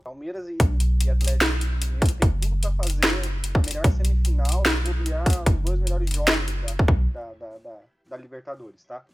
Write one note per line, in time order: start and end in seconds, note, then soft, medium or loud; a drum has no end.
0.60 2.20 B1 medium
0.60 kick loud
0.60 closed hi-hat medium
0.80 closed hi-hat medium
1.00 closed hi-hat medium
1.21 closed hi-hat medium
1.25 closed hi-hat medium
1.28 closed hi-hat medium
1.41 snare loud
1.41 closed hi-hat medium
1.61 closed hi-hat medium
1.82 closed hi-hat medium
2.02 kick loud
2.02 closed hi-hat medium
2.06 closed hi-hat medium
2.09 closed hi-hat medium
2.22 3.82 F#1 medium
2.22 kick loud
2.22 closed hi-hat medium
2.42 closed hi-hat medium
2.63 closed hi-hat medium
2.83 closed hi-hat medium
2.87 closed hi-hat medium
2.90 closed hi-hat medium
3.03 snare loud
3.03 closed hi-hat medium
3.23 closed hi-hat medium
3.44 closed hi-hat medium
3.55 kick loud
3.64 closed hi-hat soft
3.68 closed hi-hat medium
3.71 closed hi-hat medium
3.84 5.45 B1 medium
3.84 kick loud
3.84 closed hi-hat medium
4.05 closed hi-hat medium
4.25 closed hi-hat medium
4.45 closed hi-hat soft
4.49 closed hi-hat medium
4.52 closed hi-hat medium
4.65 snare loud
4.65 closed hi-hat medium
4.86 closed hi-hat medium
5.06 closed hi-hat medium
5.26 kick loud
5.26 closed hi-hat soft
5.30 closed hi-hat medium
5.33 closed hi-hat medium
5.46 6.88 F#1 medium
5.46 kick loud
5.46 closed hi-hat medium
5.67 closed hi-hat medium
5.87 closed hi-hat medium
6.07 closed hi-hat soft
6.11 closed hi-hat medium
6.14 closed hi-hat medium
6.28 snare loud
6.28 closed hi-hat medium
6.48 closed hi-hat medium
6.68 closed hi-hat medium
6.79 kick loud
6.88 7.07 B1 loud
6.88 kick loud